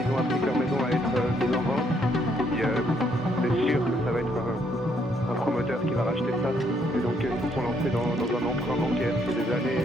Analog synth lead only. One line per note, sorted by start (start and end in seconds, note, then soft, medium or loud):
3.50 3.87 F#4 loud
3.87 4.00 E4 loud
3.99 4.49 A4 loud
4.48 4.98 B4 loud
4.97 5.95 C#5 loud
5.95 6.46 B4 loud
6.45 6.71 G4 medium
6.69 7.68 A4 medium
8.66 8.92 A4 medium
8.91 9.29 D5 loud
9.28 9.66 C#5 loud
9.65 9.83 B4 medium